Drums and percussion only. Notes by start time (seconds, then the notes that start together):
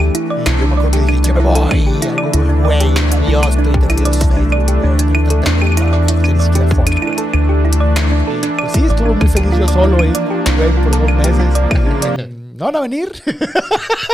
0.15 closed hi-hat
0.46 snare, closed hi-hat, claves
0.93 closed hi-hat
1.09 claves
1.24 closed hi-hat
1.55 closed hi-hat
1.71 kick, claves
2.02 closed hi-hat
2.18 claves
2.33 closed hi-hat
2.80 closed hi-hat
2.96 snare, claves
3.12 closed hi-hat
3.43 closed hi-hat, claves
3.74 kick
3.90 closed hi-hat, claves
3.98 closed hi-hat
4.05 closed hi-hat
4.13 closed hi-hat
4.21 kick, closed hi-hat
4.52 claves
4.68 closed hi-hat
4.99 closed hi-hat
5.15 claves
5.30 closed hi-hat
5.46 snare
5.62 claves
5.67 claves
5.72 claves
5.77 closed hi-hat, claves
5.82 claves
5.88 claves
6.08 closed hi-hat
6.24 claves
6.55 closed hi-hat
6.71 kick
6.87 closed hi-hat, claves
6.92 claves
6.97 claves
7.02 claves
7.07 claves
7.13 claves
7.18 closed hi-hat
7.34 claves
7.73 closed hi-hat
7.96 snare, closed hi-hat, claves
8.43 closed hi-hat
8.59 claves
8.74 kick, closed hi-hat
9.21 kick, claves
9.37 closed hi-hat, claves
9.68 closed hi-hat
9.99 claves
10.15 closed hi-hat
10.46 snare, closed hi-hat, claves
10.93 closed hi-hat
11.08 claves
11.24 closed hi-hat
11.55 closed hi-hat
11.71 kick, claves
12.02 closed hi-hat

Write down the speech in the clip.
Y yo me acuerdo que dije, yo me voy a Google Wave, adiós Twitter, adiós Facebook, eh, malditos perdedores, ya ni siquiera Foursquare. Y pues sí, estuvo muy feliz yo solo en Google Wave por dos meses. Y así de, ¿no van a venir?